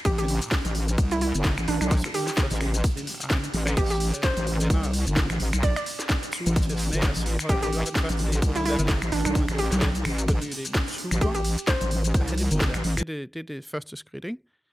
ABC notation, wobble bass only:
X:1
M:4/4
L:1/16
Q:"Swing 16ths" 1/4=129
K:Gmix
V:1 name="Wobble bass" clef=bass
A,,,3 z2 A,,,3 C,,3 G,,,2 A,,, A,,, B,,,- | B,,, z4 A,,,3 z6 A,,,2 | A,,,3 z2 A,,,3 z3 G,,,2 A,,, A,,, B,,,- | B,,, z6 A,,,4 G,,,2 A,,,2 z |
A,,,3 z2 A,,,3 C,,3 G,,,2 A,,, A,,, B,,,- | B,,, A,,,2 B,,,3 A,,,3 z6 A,,, | A,,,3 z2 A,,,3 C,,3 G,,,2 A,,, A,,, B,,, |]